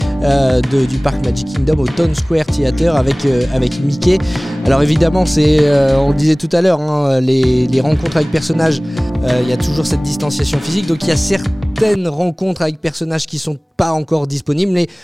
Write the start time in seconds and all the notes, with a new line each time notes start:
0.01 A1 C3 G3 B3 D4, kick, closed hi-hat
0.31 closed hi-hat
0.50 A1, kick
0.63 cross-stick, snare, closed hi-hat
0.79 G1, closed hi-hat
0.94 G1, closed hi-hat
1.11 C3 G3 B3 D4
1.24 kick, closed hi-hat
1.55 A1, kick, closed hi-hat
1.73 kick
1.86 cross-stick, snare, closed hi-hat
2.04 kick
2.18 kick, closed hi-hat
2.47 A#1 A#2 F3 A3 D4, kick, closed hi-hat
2.78 closed hi-hat
2.97 F1, kick, snare
3.11 cross-stick, snare, closed hi-hat
3.27 G1, closed hi-hat
3.41 G1, closed hi-hat
3.57 A#2 F3 A3 D4
3.71 closed hi-hat
4.01 A#2 F3 A3 D4, kick, closed hi-hat
4.20 A1, kick
4.33 A#2 F3 A3 D4, cross-stick, snare, closed hi-hat
4.63 A#1 A#2 F3 A3 D4, kick, closed hi-hat
4.96 A1 C3 G3 B3 D4, kick, closed hi-hat
5.25 closed hi-hat
5.44 A1, kick, closed hi-hat
5.58 cross-stick, snare, closed hi-hat
5.74 G1, closed hi-hat
5.88 G1, snare, closed hi-hat
6.06 C3 G3 B3 D4
7.42 A#2 F3 A3 D4, kick, closed hi-hat
7.73 closed hi-hat
7.92 kick, snare
8.05 cross-stick, snare, closed hi-hat
8.22 closed hi-hat
8.36 closed hi-hat
8.51 A#2 F3 A3 D4
8.66 closed hi-hat
8.96 A#2 F3 A3 D4, kick, closed hi-hat
9.15 kick
9.28 A#2 F3 A3 D4, cross-stick, snare, closed hi-hat
9.58 A#2 F3 A3 D4, kick, closed hi-hat
9.90 C3 G3 B3 D4, kick, closed hi-hat
10.20 closed hi-hat
10.39 kick
10.53 cross-stick, snare, closed hi-hat
10.69 closed hi-hat
10.83 closed hi-hat
11.01 C3 G3 B3 D4
11.14 kick, closed hi-hat
11.44 kick, closed hi-hat
11.62 kick
11.76 cross-stick, snare, closed hi-hat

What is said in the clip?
euh, du parc Magic Kingdom au Town Square Theater avec, euh, avec Mickey. Alors évidemment, c'est, euh, on le disait tout à l'heure, hein, les, les rencontres avec personnages, euh, il y a toujours cette distanciation physique. Donc il y a certaines rencontres avec personnages qui sont pas encore disponibles, mais